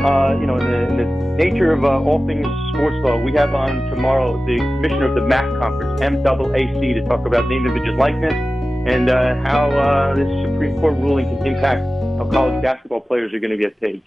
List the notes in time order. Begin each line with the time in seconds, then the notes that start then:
Already playing: F#1 F#2 F#4
0.00 C#5
0.27 A#3
0.42 F#1
0.58 F#4 A#4
0.89 E1 C#4
1.21 F#4
1.50 F#1 A#3
1.82 C#4
2.12 A#3
2.43 B1 F#4
2.73 D#4 A#4
2.89 B1
3.05 B3 B4
3.35 A#1 F#4 C#5
3.66 D#4 D#5
3.97 B1 F#4 B4
4.28 D#4
4.58 C#2 C#3 B4
4.89 C#3 G#4
5.20 C#4
5.37 C#2 G#4
5.51 B3
5.82 C#2 F#4
5.97 G#4
6.13 C#4
6.44 B1 G#4
6.75 C#4
7.06 B3
7.37 B1 F#4
7.68 D#4 A#4
7.83 B1
7.99 B3
8.30 A#1 F#4 B4
8.62 D#4
8.92 B1 F#4 C#5
9.23 D#4
9.53 B3 B4
9.71 A#4
9.84 F#1 F#2
10.16 C#4
10.31 F#1
10.47 A#3
10.77 E1 F#4
11.08 C#4
11.39 F#1 F#4
11.70 C#4
12.01 A#3
12.31 B1 B2 F#3 B3 D#4 F#4 B4